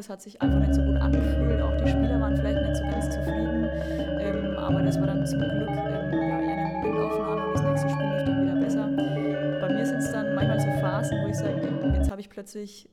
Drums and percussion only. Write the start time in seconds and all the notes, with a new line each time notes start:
0.43 kendang high
0.60 kendang slap
0.95 kendang slap
1.13 kendang high, kendang low
1.31 kendang slap
1.49 kendang low
1.67 kendang slap
1.85 kendang low
2.02 kendang slap
2.38 kendang slap
2.55 kendang low
2.73 kendang slap
2.91 kendang high
3.10 kendang slap
3.45 kendang slap
3.81 kendang slap
3.98 kendang high
4.16 kendang slap
4.33 kendang high, kendang low
4.51 kendang slap
4.69 kendang high, kendang low
4.87 kendang slap
5.05 kendang low
5.22 kendang slap
5.39 kendang high, kendang low
5.57 kendang slap
5.94 kendang slap
6.10 kendang high
6.29 kendang slap
6.65 kendang slap
6.82 kendang high, kendang low
7.00 kendang slap
7.38 kendang slap
7.55 kendang low
7.73 kendang slap
8.08 kendang slap
8.26 kendang low
8.44 kendang slap
8.62 kendang high
8.79 kendang slap
9.16 kendang slap
9.53 kendang slap
9.69 kendang high
9.88 kendang slap
10.05 kendang high, kendang low
10.23 kendang slap
10.40 kendang high, kendang low
10.58 kendang slap
10.75 kendang low
10.93 kendang low
11.12 kendang low
11.28 kendang low
11.46 kendang high
11.63 kendang high
11.82 kendang high
11.99 kendang slap